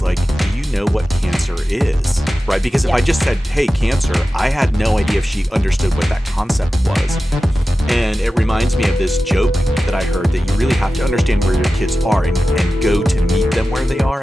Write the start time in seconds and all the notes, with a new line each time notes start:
0.06 E1 E2, closed hi-hat
0.17 E1 F2, open hi-hat
0.29 D2, closed hi-hat
0.40 E2, kick, clap, closed hi-hat
0.52 closed hi-hat
0.64 E1, open hi-hat
0.76 closed hi-hat
0.87 E2, kick, closed hi-hat
0.99 E2, closed hi-hat
1.10 E1 F2, open hi-hat
1.23 D2, closed hi-hat
1.34 E2, kick, clap, closed hi-hat
1.46 closed hi-hat
1.57 E1, open hi-hat
1.70 closed hi-hat
1.81 E2, kick, closed hi-hat
1.93 E1 E2, closed hi-hat
2.04 E1 F2, open hi-hat
2.16 D2, closed hi-hat
2.28 E2, kick, clap, closed hi-hat
2.40 closed hi-hat
2.51 E1, clap, open hi-hat
2.63 closed hi-hat
2.74 E2, kick, closed hi-hat
2.87 E2, closed hi-hat
2.98 E1 F2, open hi-hat
3.10 D2, closed hi-hat
3.21 E2, kick, clap, closed hi-hat
3.34 closed hi-hat
3.45 E1, open hi-hat
3.57 closed hi-hat
3.68 E2, kick, closed hi-hat
3.80 E1 E2, closed hi-hat
3.92 E1 F2, open hi-hat
4.04 D2, closed hi-hat
4.15 E2, kick, clap, closed hi-hat
4.27 closed hi-hat
4.38 E1, open hi-hat
4.51 closed hi-hat
4.62 E2, kick, closed hi-hat
4.74 E2, closed hi-hat
4.85 E1 F2, open hi-hat
4.98 D2, closed hi-hat
5.09 E2, kick, clap, closed hi-hat
5.21 closed hi-hat
5.32 E1, open hi-hat
5.45 closed hi-hat
5.56 E2, kick, closed hi-hat
5.68 E1 E2, closed hi-hat
5.79 E1 F2, open hi-hat
5.91 D2, closed hi-hat
6.03 E2, kick, clap, closed hi-hat
6.15 closed hi-hat
6.26 E1, clap, open hi-hat
6.38 closed hi-hat
6.49 E2, kick, closed hi-hat
6.62 E2, closed hi-hat
6.73 B1 F2, open hi-hat
6.85 G2, closed hi-hat
6.96 D2, kick, clap, closed hi-hat
7.09 E3, closed hi-hat
7.20 E1, open hi-hat
7.32 D3, closed hi-hat
7.43 E2 B2 E3 E4 B4, kick, closed hi-hat
7.55 E1 E2, closed hi-hat
7.67 E1 F2, open hi-hat
7.79 D2, closed hi-hat
7.90 E2, kick, clap, closed hi-hat
8.02 closed hi-hat
8.14 E1, open hi-hat
8.26 closed hi-hat
8.37 E2, kick, closed hi-hat
8.49 E2, closed hi-hat
8.60 E1 F2, open hi-hat
8.73 D2, closed hi-hat
8.84 E2, kick, clap, closed hi-hat
8.96 closed hi-hat
9.07 E1, open hi-hat
9.20 closed hi-hat
9.31 E2, kick, closed hi-hat
9.43 E1 E2, closed hi-hat
9.54 E1 F2, open hi-hat
9.66 D2, closed hi-hat
9.78 E2, kick, clap, closed hi-hat
9.90 closed hi-hat
10.01 E1, clap, open hi-hat
10.13 closed hi-hat
10.24 E2, kick, closed hi-hat
10.37 E2, closed hi-hat
10.48 E1 F2, open hi-hat
10.60 D2, closed hi-hat
10.71 kick, clap, closed hi-hat
10.84 closed hi-hat
10.95 E1, open hi-hat
11.07 closed hi-hat
11.18 E2 A4, kick, closed hi-hat
11.30 E1 E2, closed hi-hat
11.42 E1 F2, open hi-hat
11.54 D2, closed hi-hat
11.65 E2, kick, clap, closed hi-hat
11.77 closed hi-hat
11.89 E1, open hi-hat
12.01 closed hi-hat
12.12 E2, kick, closed hi-hat
12.24 E2, closed hi-hat
12.35 E1 F2, open hi-hat
12.48 D2, closed hi-hat
12.59 E2, kick, clap, closed hi-hat
12.71 closed hi-hat
12.82 E1, open hi-hat
12.95 closed hi-hat
13.06 E2, kick, closed hi-hat
13.18 E1 E2, closed hi-hat
13.29 E1 F2, open hi-hat
13.41 D2, closed hi-hat
13.53 E2, kick, clap, closed hi-hat
13.65 closed hi-hat
13.76 E1, clap, open hi-hat
13.88 closed hi-hat
13.99 E2, kick, closed hi-hat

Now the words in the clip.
like do you know what cancer is? Right? Because if i just said hey cancer i had no idea if she understood what that concept was and it reminds me of this joke that I heard that you really have to understand where your kids are and, and go to meet them where they are